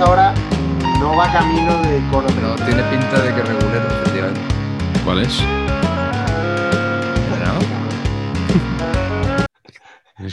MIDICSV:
0, 0, Header, 1, 6, 480
1, 0, Start_track
1, 0, Tempo, 443787
1, 75, Time_signature, 4, 2, 24, 8
1, 10236, End_track
2, 0, Start_track
2, 0, Title_t, "Electric slide guitar"
2, 0, Program_c, 0, 29
2, 921, Note_on_c, 0, 82, 90
2, 1054, Note_off_c, 0, 82, 0
2, 1233, Note_on_c, 0, 82, 107
2, 1370, Note_off_c, 0, 82, 0
2, 1392, Note_on_c, 0, 80, 93
2, 1525, Note_off_c, 0, 80, 0
2, 1530, Note_on_c, 0, 82, 93
2, 1678, Note_off_c, 0, 82, 0
2, 1710, Note_on_c, 0, 80, 114
2, 2003, Note_off_c, 0, 80, 0
2, 10236, End_track
3, 0, Start_track
3, 0, Title_t, "Tenor saxophone"
3, 0, Program_c, 1, 66
3, 2815, Note_on_c, 1, 65, 75
3, 2933, Note_off_c, 1, 65, 0
3, 2939, Note_on_c, 1, 63, 94
3, 3413, Note_off_c, 1, 63, 0
3, 3446, Note_on_c, 1, 63, 81
3, 3576, Note_on_c, 1, 61, 85
3, 3592, Note_off_c, 1, 63, 0
3, 3741, Note_off_c, 1, 61, 0
3, 3771, Note_on_c, 1, 61, 88
3, 4695, Note_off_c, 1, 61, 0
3, 5841, Note_on_c, 1, 68, 96
3, 6136, Note_on_c, 1, 61, 87
3, 6153, Note_off_c, 1, 68, 0
3, 6301, Note_off_c, 1, 61, 0
3, 6306, Note_on_c, 1, 64, 106
3, 6454, Note_on_c, 1, 61, 97
3, 6471, Note_off_c, 1, 64, 0
3, 6612, Note_on_c, 1, 59, 86
3, 6628, Note_off_c, 1, 61, 0
3, 6777, Note_on_c, 1, 52, 91
3, 6793, Note_off_c, 1, 59, 0
3, 6950, Note_on_c, 1, 53, 100
3, 6966, Note_off_c, 1, 52, 0
3, 7884, Note_off_c, 1, 53, 0
3, 9514, Note_on_c, 1, 52, 85
3, 9662, Note_off_c, 1, 52, 0
3, 9669, Note_on_c, 1, 54, 90
3, 9826, Note_off_c, 1, 54, 0
3, 9836, Note_on_c, 1, 56, 79
3, 9990, Note_off_c, 1, 56, 0
3, 10008, Note_on_c, 1, 61, 104
3, 10236, Note_off_c, 1, 61, 0
3, 10236, End_track
4, 0, Start_track
4, 0, Title_t, "Overdriven electric guitar"
4, 0, Program_c, 2, 29
4, 75, Note_on_c, 2, 44, 92
4, 78, Note_on_c, 2, 51, 106
4, 361, Note_off_c, 2, 44, 0
4, 362, Note_off_c, 2, 51, 0
4, 392, Note_on_c, 2, 44, 83
4, 399, Note_on_c, 2, 51, 85
4, 538, Note_off_c, 2, 44, 0
4, 541, Note_off_c, 2, 51, 0
4, 560, Note_on_c, 2, 53, 93
4, 561, Note_on_c, 2, 44, 85
4, 843, Note_off_c, 2, 53, 0
4, 844, Note_off_c, 2, 44, 0
4, 860, Note_on_c, 2, 44, 70
4, 868, Note_on_c, 2, 53, 94
4, 1006, Note_off_c, 2, 44, 0
4, 1016, Note_off_c, 2, 53, 0
4, 1019, Note_on_c, 2, 44, 81
4, 1029, Note_on_c, 2, 51, 95
4, 1313, Note_off_c, 2, 44, 0
4, 1318, Note_off_c, 2, 51, 0
4, 1341, Note_on_c, 2, 44, 68
4, 1350, Note_on_c, 2, 51, 86
4, 1493, Note_off_c, 2, 44, 0
4, 1497, Note_off_c, 2, 51, 0
4, 1510, Note_on_c, 2, 53, 89
4, 1511, Note_on_c, 2, 44, 84
4, 1798, Note_off_c, 2, 53, 0
4, 1799, Note_off_c, 2, 44, 0
4, 1821, Note_on_c, 2, 44, 80
4, 1830, Note_on_c, 2, 53, 87
4, 1973, Note_off_c, 2, 44, 0
4, 1974, Note_off_c, 2, 53, 0
4, 1978, Note_on_c, 2, 49, 91
4, 1988, Note_on_c, 2, 56, 90
4, 2273, Note_off_c, 2, 49, 0
4, 2278, Note_off_c, 2, 56, 0
4, 2309, Note_on_c, 2, 49, 81
4, 2311, Note_on_c, 2, 56, 87
4, 2457, Note_off_c, 2, 49, 0
4, 2458, Note_off_c, 2, 56, 0
4, 2469, Note_on_c, 2, 49, 76
4, 2471, Note_on_c, 2, 58, 77
4, 2759, Note_off_c, 2, 49, 0
4, 2759, Note_off_c, 2, 58, 0
4, 2788, Note_on_c, 2, 49, 71
4, 2790, Note_on_c, 2, 58, 84
4, 2933, Note_off_c, 2, 49, 0
4, 2938, Note_off_c, 2, 58, 0
4, 2946, Note_on_c, 2, 49, 83
4, 2951, Note_on_c, 2, 56, 92
4, 3237, Note_off_c, 2, 49, 0
4, 3240, Note_off_c, 2, 56, 0
4, 3269, Note_on_c, 2, 49, 72
4, 3270, Note_on_c, 2, 56, 73
4, 3411, Note_off_c, 2, 49, 0
4, 3418, Note_off_c, 2, 56, 0
4, 3424, Note_on_c, 2, 49, 92
4, 3429, Note_on_c, 2, 58, 85
4, 3716, Note_off_c, 2, 49, 0
4, 3719, Note_off_c, 2, 58, 0
4, 3734, Note_on_c, 2, 49, 73
4, 3740, Note_on_c, 2, 58, 88
4, 3886, Note_off_c, 2, 49, 0
4, 3893, Note_off_c, 2, 58, 0
4, 3899, Note_on_c, 2, 49, 78
4, 3908, Note_on_c, 2, 56, 94
4, 4194, Note_off_c, 2, 49, 0
4, 4198, Note_off_c, 2, 56, 0
4, 4224, Note_on_c, 2, 49, 67
4, 4229, Note_on_c, 2, 56, 87
4, 4365, Note_off_c, 2, 49, 0
4, 4378, Note_off_c, 2, 56, 0
4, 4378, Note_on_c, 2, 49, 80
4, 4385, Note_on_c, 2, 58, 81
4, 4673, Note_off_c, 2, 49, 0
4, 4677, Note_off_c, 2, 58, 0
4, 4706, Note_on_c, 2, 49, 80
4, 4708, Note_on_c, 2, 58, 81
4, 4852, Note_off_c, 2, 49, 0
4, 4857, Note_off_c, 2, 58, 0
4, 4865, Note_on_c, 2, 49, 87
4, 4871, Note_on_c, 2, 56, 87
4, 5157, Note_off_c, 2, 49, 0
4, 5160, Note_off_c, 2, 56, 0
4, 5183, Note_on_c, 2, 49, 83
4, 5192, Note_on_c, 2, 56, 86
4, 5335, Note_off_c, 2, 49, 0
4, 5339, Note_off_c, 2, 56, 0
4, 5350, Note_on_c, 2, 49, 87
4, 5359, Note_on_c, 2, 58, 90
4, 5639, Note_off_c, 2, 49, 0
4, 5644, Note_off_c, 2, 58, 0
4, 5661, Note_on_c, 2, 49, 71
4, 5665, Note_on_c, 2, 58, 81
4, 5813, Note_off_c, 2, 49, 0
4, 5816, Note_off_c, 2, 58, 0
4, 5829, Note_on_c, 2, 49, 107
4, 5831, Note_on_c, 2, 56, 105
4, 6119, Note_off_c, 2, 49, 0
4, 6120, Note_off_c, 2, 56, 0
4, 6144, Note_on_c, 2, 49, 74
4, 6146, Note_on_c, 2, 56, 83
4, 6290, Note_off_c, 2, 49, 0
4, 6296, Note_off_c, 2, 56, 0
4, 6303, Note_on_c, 2, 49, 91
4, 6309, Note_on_c, 2, 58, 93
4, 6596, Note_off_c, 2, 49, 0
4, 6599, Note_off_c, 2, 58, 0
4, 6626, Note_on_c, 2, 49, 74
4, 6633, Note_on_c, 2, 58, 82
4, 6776, Note_off_c, 2, 49, 0
4, 6780, Note_off_c, 2, 58, 0
4, 6789, Note_on_c, 2, 49, 78
4, 6794, Note_on_c, 2, 56, 100
4, 7078, Note_off_c, 2, 49, 0
4, 7081, Note_off_c, 2, 56, 0
4, 7106, Note_on_c, 2, 49, 77
4, 7106, Note_on_c, 2, 56, 82
4, 7248, Note_off_c, 2, 49, 0
4, 7256, Note_off_c, 2, 56, 0
4, 7261, Note_on_c, 2, 49, 86
4, 7267, Note_on_c, 2, 58, 102
4, 7554, Note_off_c, 2, 49, 0
4, 7557, Note_off_c, 2, 58, 0
4, 7595, Note_on_c, 2, 49, 69
4, 7599, Note_on_c, 2, 58, 88
4, 7740, Note_off_c, 2, 49, 0
4, 7742, Note_off_c, 2, 58, 0
4, 7754, Note_on_c, 2, 49, 97
4, 7763, Note_on_c, 2, 56, 100
4, 8041, Note_off_c, 2, 49, 0
4, 8045, Note_off_c, 2, 56, 0
4, 8061, Note_on_c, 2, 49, 76
4, 8070, Note_on_c, 2, 56, 94
4, 8213, Note_off_c, 2, 49, 0
4, 8218, Note_off_c, 2, 56, 0
4, 8236, Note_on_c, 2, 49, 79
4, 8240, Note_on_c, 2, 58, 91
4, 8521, Note_off_c, 2, 49, 0
4, 8523, Note_off_c, 2, 58, 0
4, 8540, Note_on_c, 2, 49, 70
4, 8544, Note_on_c, 2, 58, 86
4, 8692, Note_off_c, 2, 49, 0
4, 8694, Note_off_c, 2, 58, 0
4, 8703, Note_on_c, 2, 49, 74
4, 8711, Note_on_c, 2, 56, 83
4, 8995, Note_off_c, 2, 49, 0
4, 8999, Note_off_c, 2, 56, 0
4, 9028, Note_on_c, 2, 49, 74
4, 9032, Note_on_c, 2, 56, 94
4, 9176, Note_off_c, 2, 49, 0
4, 9178, Note_off_c, 2, 56, 0
4, 9198, Note_on_c, 2, 49, 77
4, 9203, Note_on_c, 2, 58, 87
4, 9482, Note_off_c, 2, 49, 0
4, 9484, Note_off_c, 2, 58, 0
4, 9510, Note_on_c, 2, 49, 77
4, 9511, Note_on_c, 2, 58, 84
4, 9657, Note_off_c, 2, 49, 0
4, 9657, Note_off_c, 2, 58, 0
4, 9680, Note_on_c, 2, 42, 84
4, 9681, Note_on_c, 2, 49, 99
4, 9963, Note_off_c, 2, 42, 0
4, 9963, Note_off_c, 2, 49, 0
4, 9998, Note_on_c, 2, 42, 74
4, 10005, Note_on_c, 2, 49, 87
4, 10140, Note_off_c, 2, 42, 0
4, 10144, Note_off_c, 2, 49, 0
4, 10154, Note_on_c, 2, 42, 69
4, 10160, Note_on_c, 2, 51, 92
4, 10236, Note_off_c, 2, 42, 0
4, 10236, Note_off_c, 2, 51, 0
4, 10236, End_track
5, 0, Start_track
5, 0, Title_t, "Fingered electric bass"
5, 0, Program_c, 3, 33
5, 66, Note_on_c, 3, 32, 104
5, 430, Note_off_c, 3, 32, 0
5, 551, Note_on_c, 3, 39, 105
5, 913, Note_off_c, 3, 39, 0
5, 1029, Note_on_c, 3, 39, 90
5, 1270, Note_off_c, 3, 39, 0
5, 1336, Note_on_c, 3, 36, 95
5, 1464, Note_off_c, 3, 36, 0
5, 1511, Note_on_c, 3, 36, 81
5, 1873, Note_off_c, 3, 36, 0
5, 1984, Note_on_c, 3, 37, 96
5, 2349, Note_off_c, 3, 37, 0
5, 2474, Note_on_c, 3, 41, 94
5, 2713, Note_off_c, 3, 41, 0
5, 2807, Note_on_c, 3, 44, 90
5, 2923, Note_off_c, 3, 44, 0
5, 2940, Note_on_c, 3, 44, 89
5, 3306, Note_off_c, 3, 44, 0
5, 3435, Note_on_c, 3, 44, 84
5, 3796, Note_off_c, 3, 44, 0
5, 3905, Note_on_c, 3, 46, 105
5, 4270, Note_off_c, 3, 46, 0
5, 4396, Note_on_c, 3, 44, 100
5, 4756, Note_off_c, 3, 44, 0
5, 4870, Note_on_c, 3, 44, 81
5, 5111, Note_off_c, 3, 44, 0
5, 5187, Note_on_c, 3, 41, 80
5, 5311, Note_off_c, 3, 41, 0
5, 5352, Note_on_c, 3, 35, 87
5, 5714, Note_off_c, 3, 35, 0
5, 5824, Note_on_c, 3, 37, 97
5, 6189, Note_off_c, 3, 37, 0
5, 6298, Note_on_c, 3, 41, 91
5, 6543, Note_off_c, 3, 41, 0
5, 6621, Note_on_c, 3, 44, 97
5, 6748, Note_off_c, 3, 44, 0
5, 6783, Note_on_c, 3, 44, 97
5, 7148, Note_off_c, 3, 44, 0
5, 7264, Note_on_c, 3, 44, 88
5, 7629, Note_off_c, 3, 44, 0
5, 7750, Note_on_c, 3, 46, 96
5, 8112, Note_off_c, 3, 46, 0
5, 8227, Note_on_c, 3, 44, 88
5, 8590, Note_off_c, 3, 44, 0
5, 8711, Note_on_c, 3, 44, 88
5, 8951, Note_off_c, 3, 44, 0
5, 9014, Note_on_c, 3, 41, 85
5, 9143, Note_off_c, 3, 41, 0
5, 9179, Note_on_c, 3, 35, 78
5, 9544, Note_off_c, 3, 35, 0
5, 9668, Note_on_c, 3, 30, 99
5, 10030, Note_off_c, 3, 30, 0
5, 10142, Note_on_c, 3, 34, 101
5, 10236, Note_off_c, 3, 34, 0
5, 10236, End_track
6, 0, Start_track
6, 0, Title_t, "Drums"
6, 62, Note_on_c, 9, 51, 91
6, 68, Note_on_c, 9, 36, 118
6, 69, Note_on_c, 9, 38, 33
6, 170, Note_off_c, 9, 51, 0
6, 176, Note_off_c, 9, 36, 0
6, 177, Note_off_c, 9, 38, 0
6, 388, Note_on_c, 9, 36, 79
6, 391, Note_on_c, 9, 51, 59
6, 398, Note_on_c, 9, 38, 27
6, 496, Note_off_c, 9, 36, 0
6, 499, Note_off_c, 9, 51, 0
6, 506, Note_off_c, 9, 38, 0
6, 554, Note_on_c, 9, 51, 75
6, 561, Note_on_c, 9, 38, 106
6, 662, Note_off_c, 9, 51, 0
6, 669, Note_off_c, 9, 38, 0
6, 868, Note_on_c, 9, 51, 69
6, 977, Note_off_c, 9, 51, 0
6, 1026, Note_on_c, 9, 51, 82
6, 1029, Note_on_c, 9, 36, 107
6, 1134, Note_off_c, 9, 51, 0
6, 1137, Note_off_c, 9, 36, 0
6, 1345, Note_on_c, 9, 51, 66
6, 1453, Note_off_c, 9, 51, 0
6, 1512, Note_on_c, 9, 38, 72
6, 1621, Note_off_c, 9, 38, 0
6, 1673, Note_on_c, 9, 38, 68
6, 1781, Note_off_c, 9, 38, 0
6, 1830, Note_on_c, 9, 38, 121
6, 1938, Note_off_c, 9, 38, 0
6, 1985, Note_on_c, 9, 51, 80
6, 1986, Note_on_c, 9, 36, 113
6, 2093, Note_off_c, 9, 51, 0
6, 2094, Note_off_c, 9, 36, 0
6, 2304, Note_on_c, 9, 36, 74
6, 2305, Note_on_c, 9, 51, 54
6, 2412, Note_off_c, 9, 36, 0
6, 2413, Note_off_c, 9, 51, 0
6, 2468, Note_on_c, 9, 51, 91
6, 2474, Note_on_c, 9, 38, 105
6, 2576, Note_off_c, 9, 51, 0
6, 2583, Note_off_c, 9, 38, 0
6, 2782, Note_on_c, 9, 51, 70
6, 2789, Note_on_c, 9, 38, 36
6, 2890, Note_off_c, 9, 51, 0
6, 2897, Note_off_c, 9, 38, 0
6, 2933, Note_on_c, 9, 51, 83
6, 2941, Note_on_c, 9, 36, 109
6, 3041, Note_off_c, 9, 51, 0
6, 3049, Note_off_c, 9, 36, 0
6, 3258, Note_on_c, 9, 51, 69
6, 3366, Note_off_c, 9, 51, 0
6, 3417, Note_on_c, 9, 51, 95
6, 3423, Note_on_c, 9, 38, 126
6, 3525, Note_off_c, 9, 51, 0
6, 3532, Note_off_c, 9, 38, 0
6, 3740, Note_on_c, 9, 51, 63
6, 3848, Note_off_c, 9, 51, 0
6, 3899, Note_on_c, 9, 51, 77
6, 3904, Note_on_c, 9, 36, 111
6, 4007, Note_off_c, 9, 51, 0
6, 4012, Note_off_c, 9, 36, 0
6, 4215, Note_on_c, 9, 51, 53
6, 4221, Note_on_c, 9, 38, 27
6, 4222, Note_on_c, 9, 36, 75
6, 4323, Note_off_c, 9, 51, 0
6, 4329, Note_off_c, 9, 38, 0
6, 4331, Note_off_c, 9, 36, 0
6, 4383, Note_on_c, 9, 51, 77
6, 4389, Note_on_c, 9, 38, 112
6, 4491, Note_off_c, 9, 51, 0
6, 4497, Note_off_c, 9, 38, 0
6, 4706, Note_on_c, 9, 51, 63
6, 4814, Note_off_c, 9, 51, 0
6, 4866, Note_on_c, 9, 51, 82
6, 4867, Note_on_c, 9, 36, 112
6, 4974, Note_off_c, 9, 51, 0
6, 4975, Note_off_c, 9, 36, 0
6, 5186, Note_on_c, 9, 51, 65
6, 5294, Note_off_c, 9, 51, 0
6, 5350, Note_on_c, 9, 51, 87
6, 5357, Note_on_c, 9, 38, 113
6, 5458, Note_off_c, 9, 51, 0
6, 5465, Note_off_c, 9, 38, 0
6, 5668, Note_on_c, 9, 51, 63
6, 5777, Note_off_c, 9, 51, 0
6, 5828, Note_on_c, 9, 36, 105
6, 5833, Note_on_c, 9, 51, 79
6, 5839, Note_on_c, 9, 38, 31
6, 5936, Note_off_c, 9, 36, 0
6, 5941, Note_off_c, 9, 51, 0
6, 5947, Note_off_c, 9, 38, 0
6, 6143, Note_on_c, 9, 36, 77
6, 6143, Note_on_c, 9, 51, 57
6, 6251, Note_off_c, 9, 51, 0
6, 6252, Note_off_c, 9, 36, 0
6, 6299, Note_on_c, 9, 51, 83
6, 6305, Note_on_c, 9, 38, 117
6, 6407, Note_off_c, 9, 51, 0
6, 6413, Note_off_c, 9, 38, 0
6, 6631, Note_on_c, 9, 51, 61
6, 6637, Note_on_c, 9, 38, 34
6, 6739, Note_off_c, 9, 51, 0
6, 6745, Note_off_c, 9, 38, 0
6, 6785, Note_on_c, 9, 36, 111
6, 6787, Note_on_c, 9, 51, 91
6, 6893, Note_off_c, 9, 36, 0
6, 6895, Note_off_c, 9, 51, 0
6, 7107, Note_on_c, 9, 51, 72
6, 7215, Note_off_c, 9, 51, 0
6, 7269, Note_on_c, 9, 51, 98
6, 7275, Note_on_c, 9, 38, 119
6, 7377, Note_off_c, 9, 51, 0
6, 7384, Note_off_c, 9, 38, 0
6, 7593, Note_on_c, 9, 51, 63
6, 7702, Note_off_c, 9, 51, 0
6, 7745, Note_on_c, 9, 36, 110
6, 7747, Note_on_c, 9, 51, 86
6, 7753, Note_on_c, 9, 38, 32
6, 7853, Note_off_c, 9, 36, 0
6, 7855, Note_off_c, 9, 51, 0
6, 7861, Note_off_c, 9, 38, 0
6, 8062, Note_on_c, 9, 51, 59
6, 8063, Note_on_c, 9, 36, 70
6, 8069, Note_on_c, 9, 38, 31
6, 8171, Note_off_c, 9, 36, 0
6, 8171, Note_off_c, 9, 51, 0
6, 8177, Note_off_c, 9, 38, 0
6, 8224, Note_on_c, 9, 51, 82
6, 8230, Note_on_c, 9, 38, 112
6, 8332, Note_off_c, 9, 51, 0
6, 8338, Note_off_c, 9, 38, 0
6, 8552, Note_on_c, 9, 51, 67
6, 8559, Note_on_c, 9, 38, 33
6, 8660, Note_off_c, 9, 51, 0
6, 8667, Note_off_c, 9, 38, 0
6, 8707, Note_on_c, 9, 36, 102
6, 8710, Note_on_c, 9, 51, 72
6, 8815, Note_off_c, 9, 36, 0
6, 8818, Note_off_c, 9, 51, 0
6, 9029, Note_on_c, 9, 51, 65
6, 9035, Note_on_c, 9, 38, 31
6, 9137, Note_off_c, 9, 51, 0
6, 9144, Note_off_c, 9, 38, 0
6, 9183, Note_on_c, 9, 51, 87
6, 9189, Note_on_c, 9, 38, 125
6, 9291, Note_off_c, 9, 51, 0
6, 9297, Note_off_c, 9, 38, 0
6, 9505, Note_on_c, 9, 51, 57
6, 9613, Note_off_c, 9, 51, 0
6, 9667, Note_on_c, 9, 36, 124
6, 9667, Note_on_c, 9, 51, 83
6, 9673, Note_on_c, 9, 38, 33
6, 9775, Note_off_c, 9, 36, 0
6, 9775, Note_off_c, 9, 51, 0
6, 9781, Note_off_c, 9, 38, 0
6, 9984, Note_on_c, 9, 36, 73
6, 9987, Note_on_c, 9, 51, 56
6, 9993, Note_on_c, 9, 38, 32
6, 10092, Note_off_c, 9, 36, 0
6, 10095, Note_off_c, 9, 51, 0
6, 10102, Note_off_c, 9, 38, 0
6, 10147, Note_on_c, 9, 51, 80
6, 10154, Note_on_c, 9, 38, 125
6, 10236, Note_off_c, 9, 38, 0
6, 10236, Note_off_c, 9, 51, 0
6, 10236, End_track
0, 0, End_of_file